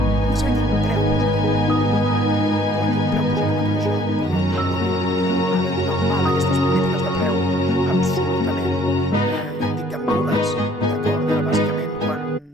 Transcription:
0.00 4.30 G#2 soft
0.00 4.30 D#3 medium
0.00 4.30 B3 soft
0.00 4.30 B3 medium
0.00 0.15 B3 soft
0.00 4.30 D#4 soft
0.00 4.30 D#4 medium
0.00 4.30 B4 soft
0.00 0.93 C#5 soft
0.00 4.30 D#5 soft
0.00 4.30 G#5 soft
0.00 0.93 C#6 soft
0.00 impact soft
0.49 0.63 B3 soft
0.72 0.87 G#3 medium
0.97 1.11 G#4 soft
1.21 1.35 B3 soft
1.44 1.59 G#4 soft
1.68 1.83 D#4 soft
1.68 3.09 D#6 soft
1.93 2.07 G#3 medium
2.41 2.55 B3 soft
2.89 3.03 B3 soft
3.13 3.27 G#3 medium
3.37 3.51 G#4 soft
3.61 3.75 B3 soft
3.86 4.00 G#4 soft
4.09 4.23 D#4 soft
4.32 9.09 F#2 soft
4.32 9.13 C#3 medium
4.32 4.48 F#3 medium
4.32 9.13 C#4 medium
4.32 9.10 C#4 soft
4.32 9.12 F#4 medium
4.32 9.09 F#4 soft
4.32 9.13 A#4 soft
4.32 9.09 A#5 soft
4.58 5.97 E6 soft
4.81 4.96 A#3 soft
5.30 5.44 A#3 soft
5.54 5.68 F#3 medium
5.77 5.92 F#4 soft
6.02 6.16 A#3 soft
6.25 6.41 F#4 soft
6.25 7.65 D#6 soft
6.51 6.65 C#4 soft
6.75 6.89 F#3 medium
7.22 7.36 A#3 soft
7.69 7.83 A#3 soft
7.93 8.08 F#3 medium
8.17 8.31 F#4 medium
8.41 8.55 A#3 soft
8.65 8.80 F#4 medium
8.88 9.03 C#4 soft
9.11 9.21 G#2 medium
9.11 12.39 D#3 medium
9.11 9.27 G#3 medium
9.11 12.39 B3 medium
9.11 9.36 B3 soft
9.11 9.35 D#4 medium
9.11 9.36 D#4 soft
9.11 12.39 G#4 medium
9.11 12.39 B4 medium
9.11 9.36 B4 medium
9.60 9.70 G#2 soft
9.60 9.75 B3 medium
9.60 9.69 B3 soft
9.60 9.70 D#4 soft
9.60 9.70 B4 soft
9.60 9.69 G#5 soft
10.08 10.18 G#2 soft
10.08 10.23 B3 medium
10.08 10.18 B3 soft
10.08 10.17 D#4 soft
10.08 10.17 B4 soft
10.08 11.49 C#6 soft
10.32 10.42 G#2 soft
10.32 10.47 G#3 medium
10.32 10.55 B3 soft
10.32 10.55 D#4 medium
10.32 10.56 D#4 medium
10.32 10.56 B4 medium
10.57 10.66 G#2 soft
10.57 10.65 B3 soft
10.57 10.65 D#4 soft
10.57 10.71 G#4 medium
10.57 10.66 G#4 soft
10.57 10.65 D#5 soft
10.82 10.90 G#2 soft
10.82 10.96 B3 soft
10.82 10.90 B3 soft
10.82 10.90 D#4 soft
10.82 10.90 B4 soft
10.82 10.91 G#5 soft
11.05 11.13 G#2 soft
11.05 11.14 B3 soft
11.05 11.14 D#4 soft
11.05 11.13 G#4 soft
11.05 11.20 G#4 medium
11.05 11.13 D#5 soft
11.29 11.37 G#2 soft
11.29 11.37 B3 soft
11.29 11.37 D#4 soft
11.29 11.44 D#4 soft
11.29 11.38 D#4 soft
11.29 11.37 B4 soft
11.52 11.61 G#2 medium
11.52 11.68 G#3 medium
11.52 11.75 B3 medium
11.52 11.75 D#4 soft
11.52 11.76 D#4 soft
11.52 11.75 B4 soft
12.01 12.10 G#2 soft
12.01 12.16 B3 soft
12.01 12.10 B3 soft
12.01 12.10 D#4 soft
12.01 12.10 B4 soft
12.01 12.09 G#5 soft

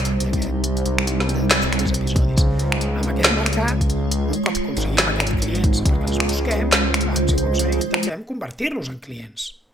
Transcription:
0.00 0.19 C2 loud
0.00 2.33 G3 medium
0.00 2.33 D#4 medium
0.00 2.33 C5 medium
0.05 closed hi-hat medium
0.20 0.84 C2 medium
0.20 closed hi-hat medium
0.33 kick medium
0.33 closed hi-hat soft
0.42 closed hi-hat medium
0.64 closed hi-hat medium
0.77 closed hi-hat soft
0.85 1.71 C2 loud
0.85 closed hi-hat medium
0.98 finger snap medium
1.07 closed hi-hat medium
1.20 snare soft
1.29 closed hi-hat medium
1.51 snare loud
1.51 clap medium
1.51 closed hi-hat medium
1.72 2.36 C2 loud
1.72 finger snap medium
1.72 closed hi-hat soft
1.79 closed hi-hat medium
1.85 kick medium
1.94 closed hi-hat medium
2.07 closed hi-hat soft
2.16 kick loud
2.16 closed hi-hat soft
2.38 3.67 C#2 medium
2.38 8.10 G#3 medium
2.38 8.10 F4 medium
2.38 5.82 C#5 medium
2.38 kick loud
2.38 closed hi-hat medium
2.59 closed hi-hat soft
2.72 finger snap medium
2.81 closed hi-hat medium
3.03 closed hi-hat medium
3.24 snare loud
3.24 clap medium
3.24 closed hi-hat medium
3.46 finger snap medium
3.46 closed hi-hat soft
3.53 closed hi-hat medium
3.68 4.32 C#2 loud
3.68 closed hi-hat medium
3.81 kick medium
3.81 closed hi-hat soft
3.90 closed hi-hat medium
4.11 closed hi-hat medium
4.33 closed hi-hat medium
4.46 finger snap medium
4.55 closed hi-hat medium
4.77 5.84 G#1 medium
4.77 closed hi-hat medium
4.98 snare loud
4.98 clap medium
4.98 closed hi-hat medium
5.20 finger snap medium
5.20 closed hi-hat medium
5.27 closed hi-hat medium
5.33 kick medium
5.42 closed hi-hat medium
5.55 closed hi-hat soft
5.64 kick loud
5.64 closed hi-hat soft
5.85 7.14 C#2 loud
5.85 8.10 C5 medium
5.85 kick loud
5.85 closed hi-hat medium
6.07 closed hi-hat medium
6.20 finger snap medium
6.29 closed hi-hat medium
6.51 closed hi-hat medium
6.72 snare loud
6.72 clap medium
6.72 closed hi-hat medium
6.94 finger snap medium
6.94 closed hi-hat medium
7.01 closed hi-hat medium
7.16 7.80 C#2 loud
7.16 closed hi-hat medium
7.29 kick medium
7.29 closed hi-hat soft
7.38 closed hi-hat medium
7.59 closed hi-hat medium
7.72 closed hi-hat soft
7.81 closed hi-hat medium
7.94 finger snap medium
8.03 closed hi-hat medium

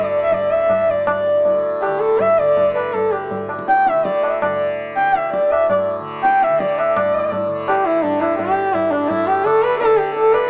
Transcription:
0.00 0.81 D2 medium
0.00 1.34 A2 medium
0.00 0.28 D3 medium
0.00 0.22 D5 medium
0.24 1.87 D3 medium
0.24 0.34 E5 medium
0.31 0.52 D5 medium
0.31 tabla tin medium
0.31 tabla ge medium
0.51 0.92 E5 medium
0.69 tabla na medium
0.69 tabla ge medium
0.81 2.89 D2 medium
0.88 1.08 D5 medium
0.88 tabla ge medium
1.07 1.60 D5 medium
1.07 tabla na loud
1.07 tabla ge medium
1.34 3.42 A2 medium
1.45 tabla tin medium
1.45 tabla ge medium
1.81 2.01 G4 medium
1.81 tabla na medium
1.87 2.38 D3 medium
1.99 2.21 A4 medium
2.19 2.40 E5 loud
2.19 tabla tin medium
2.19 tabla ge medium
2.38 3.94 D3 medium
2.38 2.74 D5 loud
2.57 tabla tin medium
2.57 tabla ge medium
2.75 2.95 B4 medium
2.75 tabla na medium
2.90 4.96 D2 medium
2.90 3.13 A4 medium
2.94 tabla tin medium
2.94 tabla ge medium
3.12 3.31 G4 medium
3.12 tabla na medium
3.31 tabla tin medium
3.31 tabla ge medium
3.43 5.48 A2 medium
3.49 tabla na medium
3.59 tabla ke medium
3.68 3.90 G5 loud
3.68 tabla te medium
3.87 4.07 E5 medium
3.87 tabla te medium
3.94 4.46 D3 medium
4.05 4.26 D5 medium
4.05 tabla ke medium
4.23 4.41 E5 medium
4.23 tabla na medium
4.42 4.59 D5 medium
4.42 tabla na medium
4.42 tabla ge medium
4.46 5.99 D3 medium
4.96 8.44 D2 medium
4.96 5.16 G5 medium
4.96 tabla te medium
5.15 5.32 E5 medium
5.15 tabla te medium
5.33 5.53 D5 medium
5.33 tabla ke medium
5.49 6.96 A2 medium
5.49 5.70 E5 medium
5.49 tabla na medium
5.70 5.87 D5 medium
5.70 tabla na medium
5.70 tabla ge medium
5.99 6.49 D3 medium
6.23 6.44 G5 medium
6.23 tabla te medium
6.42 6.62 E5 medium
6.42 tabla te medium
6.49 7.47 D3 medium
6.60 6.80 D5 medium
6.60 tabla ke medium
6.78 6.96 E5 medium
6.78 tabla na medium
6.96 8.95 A2 medium
6.96 7.46 D5 medium
6.96 tabla na loud
6.96 tabla ge loud
7.32 tabla tin medium
7.32 tabla ge medium
7.47 7.95 D3 medium
7.68 7.87 G4 medium
7.68 tabla na medium
7.85 8.05 E4 medium
7.95 9.44 D3 medium
8.04 8.23 D4 medium
8.04 tabla tin medium
8.04 tabla ge medium
8.21 8.39 E4 medium
8.21 tabla na medium
8.39 8.75 G4 loud
8.39 tabla tin medium
8.39 tabla ge medium
8.44 10.43 D2 medium
8.74 8.92 E4 medium
8.74 tabla tin medium
8.74 tabla ge medium
8.91 9.10 D4 medium
8.91 tabla na medium
8.95 10.50 A2 medium
9.09 9.28 E4 medium
9.09 tabla tin medium
9.09 tabla ge medium
9.26 9.46 G4 medium
9.44 9.93 D3 medium
9.44 9.64 A4 loud
9.44 tabla na medium
9.62 9.79 B4 loud
9.79 9.98 A4 loud
9.79 tabla tin medium
9.93 10.50 D3 medium
9.93 10.14 G4 loud
10.15 10.34 A4 loud
10.15 tabla tin medium
10.33 10.50 B4 loud
10.33 tabla na medium
10.43 10.50 D2 medium

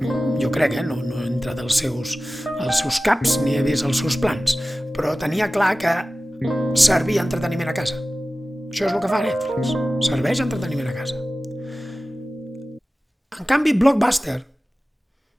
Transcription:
0.01 2.79 C3 medium
0.01 2.81 A#3 medium
0.07 0.14 D4 soft
0.07 2.84 C5 medium
0.14 2.85 D#4 medium
2.46 2.67 D#5 medium
2.69 3.21 G5 medium
3.21 6.39 C3 medium
3.21 6.41 A#3 medium
3.27 6.42 D#4 medium
3.27 6.44 C5 medium
6.41 9.56 C3 medium
6.41 9.61 A#3 medium
6.47 9.62 D#4 medium
6.47 8.84 C5 medium
8.86 9.08 F5 medium
9.09 9.25 D#5 medium
9.26 9.48 C5 medium
9.49 9.87 A#4 medium
9.57 12.79 C3 medium
9.63 12.79 A#3 medium
9.69 12.79 D#4 medium
9.75 12.79 C5 medium

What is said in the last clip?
jo crec, eh, no, no he entrat als seus, als seus caps ni he vist els seus plans, però tenia clar que servia entreteniment a casa. Això és el que fa Netflix. Serveix entreteniment a casa. En canvi, Blockbuster,